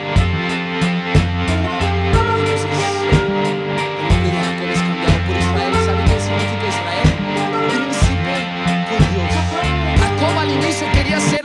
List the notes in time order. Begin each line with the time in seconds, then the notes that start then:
Already playing: G2 D3 G3 A#3 D4 A#4
0.15 F2 F3 C4 F4 A4, kick, closed hi-hat
0.32 F3
0.49 C4 F4 A4, closed hi-hat
0.81 F3 C4 F4 A4, closed hi-hat
1.14 F2 F3 C4 F4 A4, kick, snare, closed hi-hat
1.47 F2 D#4, closed hi-hat
1.64 F4
1.80 F2 C4 F4 G4 A4, closed hi-hat
2.12 G2 D3 G3 A#3 D4 A4 A#4, kick, closed hi-hat
2.19 A#4
2.27 A4
2.45 G3 A#3 D4 A#4, closed hi-hat
2.78 G3 A#3 D4 G4 A#4, closed hi-hat
3.09 A#3 D4 A#4, kick, snare, closed hi-hat
3.13 G2 D3 G3
3.28 G3
3.45 closed hi-hat
3.77 G3 A#3 D4 A#4, closed hi-hat
4.09 F2 F3 C4 F4 A4, kick, closed hi-hat
4.26 F3
4.41 C4 F4 A4, closed hi-hat
4.74 F3 C4 F4 A4, closed hi-hat
5.06 F2 C4 F4 A4, kick, snare, closed hi-hat
5.10 F3
5.40 F2 F4, closed hi-hat
5.55 G4
5.72 F2 F4 A4, closed hi-hat
5.76 C4
6.05 G2 D3 G3 A#3 D4 A#4, kick, closed hi-hat
6.38 G3 A#3 D4 A#4, closed hi-hat
6.70 G3 A#3 D4 A#4, closed hi-hat
7.03 G2 D3 G3 A#3 D4 A#4, kick, snare, closed hi-hat
7.19 G3
7.35 G4, closed hi-hat
7.53 A4
7.68 G3 A#3 D4 A#4, closed hi-hat
8.01 F2 F3 C4 F4 A4, kick, closed hi-hat
8.18 F3
8.33 C4 F4 A4, closed hi-hat
8.65 F3 C4 F4 A4, closed hi-hat
8.98 F2 F3 C4 F4 A4, kick, snare, closed hi-hat
9.30 F2, closed hi-hat
9.34 D#4
9.51 F4
9.62 D2 C4 F4 A4, closed hi-hat
9.95 G2 D3 G3 A#3 D4 G4 A#4, kick, closed hi-hat
10.28 G3 A#3 D4 A#4, closed hi-hat
10.61 G3 A#3 D4 A#4, closed hi-hat
10.94 G2 D3 G3 A#3 D4 A#4, kick, snare
11.09 G3
11.27 snare